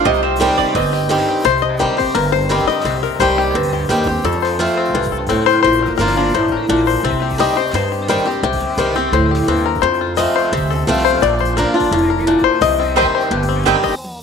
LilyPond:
<<
  \new Staff \with { instrumentName = "Mandolin" } { \time 4/4 \key c \dorian \tempo 4 = 172 ees''8 c''8 bes'8 d''8 ees''4.~ ees''16 r16 | r1 | r1 | r1 |
r1 | r1 | r1 | r1 |
r1 | r4 <c' g' ees'' g''>16 r4. r16 <c' g' ees'' g''>16 r8. | }
  \new Staff \with { instrumentName = "Five-string banjo" } { \time 4/4 \key c \dorian << { r1 | c''8 ees''8 g'4 bes'8 c''4 ees''8~ | ees''8 bes'8 c''8 g'4 r8 g'4 | a'4 r2 r8 c''8 |
c''4 bes'2~ bes'8 r8 | r4 ees''4 c''4 c''4 | g'2~ g'8 r4 bes'8 | c''4 ees''4 r4. c''8 |
d''4 bes'4 r4. c''8 | ees''4 c''4 r4. ees''8 | } \\ { g'8 c'8 g'8 g'8 c'8 g'8 g'8 g'8 | r4. c''4. g4 | c'4. r8 c'8 g'4 g'8 | r8 c''8 f'8 c'8 f'8 a'8 c'4 |
r8 bes'4 d'8 c''8 bes'8 d'8 c''8 | c'8 g'4 c''4 g'4 g'8~ | g'4 c''8 c'8 c''8 g'8 c'4 | r8 f'4 c''8 c'8 a'8 a4 |
r8 c''4 d'8 f'8 bes'8 d'4 | r8 c'4 c''8 g'8 c'8 g'4 | } >> }
  \new Staff \with { instrumentName = "Steel-string acoustic guitar" } { \time 4/4 \key c \dorian << { r4 <ees g c' g'>4 r4 <ees g c' g'>4 | r4 <ees g c' g'>8 <c' g'>8 r4 <ees g c' g'>8 <c' g'>8 | r4 <ees g c' g'>4 r4 <ees g c' g'>8 <c' g'>8 | r4 <f a c' f'>4 r2 |
r4 <f bes d' f'>8 <d' f'>8 r2 | r4 <ees g c' g'>8 <c' g'>8 r4 <ees g c' g'>8 <c' g'>8 | r4 <ees g c' g'>8 <c' g'>8 r2 | r4 <f a c' f'>4 r4 <f a c' f'>4 |
r4 <f bes d' f'>8 <d' f'>8 r2 | r4 <ees g c' g'>4 r4 <ees g c' g'>4 | } \\ { c2 g,2 | c2 g,2 | c2 g,2 | f,2 g,4 a,4 |
bes,2 a,4 bes,4 | c2 g,2 | c2 a,4 g,4 | f,2 c2 |
bes,2 a,4 bes,4 | c2 g,2 | } >> }
  \new Staff \with { instrumentName = "Upright bass" } { \clef bass \time 4/4 \key c \dorian c,2 g,,2 | c,2 g,,2 | c,4 c,4 d,4 ees,4 | f,2 c,2 |
bes,,4 g,,4 a,,4 bes,,4 | c,2 g,2 | c,4 c,4 d,4 ees,4 | f,2 d,4 c,4 |
bes,,2 f,,2 | c,2 g,,2 | }
>>